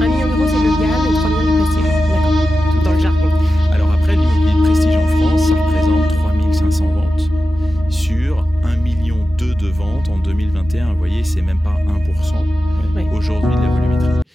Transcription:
Already playing: G#1 D#2 D#4 D#5
6.12 G#1 D#2 D#4 D#5
13.43 B2

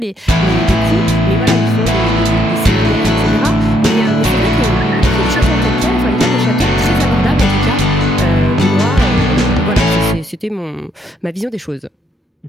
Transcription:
0.28 A1 A2 E3 A3 B3 E4, kick, closed hi-hat
0.49 A3 B3 E4
0.68 A1 E3 A3 B3 E4, kick, closed hi-hat
0.88 A3 B3 E4
1.08 A1, closed hi-hat
1.47 A2 E3 A3 B3 E4, snare, closed hi-hat
1.67 A3 B3 E4
1.86 A1 A2 E3 A3 B3, closed hi-hat
1.90 E4
2.07 A3 B3 E4
2.25 closed hi-hat
2.65 A1 A2 D3 F#3 A3 D4 E4 F#4, kick, closed hi-hat
2.85 A3 D4 E4
3.05 A1 F#3 A3 D4 E4, closed hi-hat
3.24 A3 D4 E4
3.45 A1, closed hi-hat
3.84 A2 F#3 A3 D4 E4, snare, closed hi-hat
4.05 A3 D4 E4
4.23 A#1 A2 D3 F#3 A3 D4 F#4, closed hi-hat
4.28 E4
4.45 A3 D4 E4
4.64 closed hi-hat
5.03 B1 B2 F#3 A3 B3 D4 F#4 A4, kick, closed hi-hat
5.23 A3 D4 A4
5.42 B1 F#3 A3 D4 A4, kick, closed hi-hat
5.62 A3 D4 A4
5.81 B1, closed hi-hat
6.21 B2 F#3 A3 D4 A4, snare, closed hi-hat
6.41 A3 D4 A4
6.60 F#1 B2 F#3 A3 B3 D4 F#4, closed hi-hat
6.64 A4
6.81 A3 D4 A4
7.00 closed hi-hat
7.39 G1 G2 D3 G3 B3 D4 G4 A4, kick, closed hi-hat
7.61 B3 D4 A4
7.79 G1 G3 B3 D4, closed hi-hat
7.84 A4
8.01 B3 D4 A4
8.18 G1, closed hi-hat
8.58 G2 G3 B3 D4, high tom
8.62 A4
8.78 D4 A4, snare
8.83 B3
8.97 B1 G2 D3 G3 B3 G4, kick
9.02 D4 A4
9.18 D4 A4, mid tom
9.22 B3
9.37 snare
9.57 floor tom
9.76 A1 A2 E3 A3 C#4 E4, kick, snare, crash
9.81 A4

